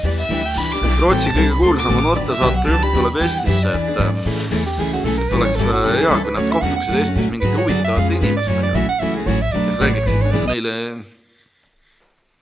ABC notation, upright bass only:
X:1
M:4/4
L:1/8
Q:"Swing" 1/4=227
K:Edor
V:1 name="Upright bass" clef=bass
E,,2 D,,2 C,,2 B,,,2 | A,,,2 =C,,2 D,,2 A,,,2 | G,,, z B,,,2 C,,2 _E,,2 | E,,2 F,,2 E,,2 ^G,,2 |
[K:A] A,,2 E,,2 C,,2 B,,,2 | A,,,2 =G,,,2 B,,,2 C,,2 | D,,2 E,,2 F,,2 A,, z | G,,2 F,,2 ^E,,2 G,,2 |
F,,2 B,,, z C,,2 A,,,2 | B,,,2 A,,,2 G,,,2 B,,,2 |]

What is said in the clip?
et Rootsi kõige kuulsama noortesaate juht tuleb Eestisse, et, et oleks hea, kui nad kohtuksid Eestis mingite huvitavate inimestega, kes räägiksid neile